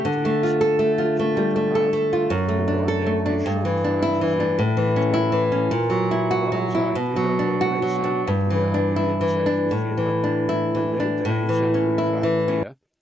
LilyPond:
\new Staff \with { instrumentName = "Nylon-string guitar" } { \time 6/8 \key d \minor \tempo 4. = 52 << { r8. a'8 r4. r16 | \key a \mixolydian r8. a'8 r4 e'8 r16 | r8. e'8 r4 fis'8 r16 | r8. fis'8 r4 e'8 r16 |
r8. e'8 r4 e'8 r16 | } \\ { d16 a16 f'8 a16 f'16 a16 g16 a16 a'16 a16 f'16 | fis,16 a16 d'8 a16 d'16 g,16 e16 d'8 e16 d'16 | a,16 e16 cis'8 e16 cis'16 ais,16 fis16 e'8 fis16 e'16 | b,16 fis16 d'8 fis16 d'16 g,16 e16 d'8 e16 d'16 |
a,16 e16 d'8 e16 d'16 a,16 e16 cis'8 e16 cis'16 | } >> }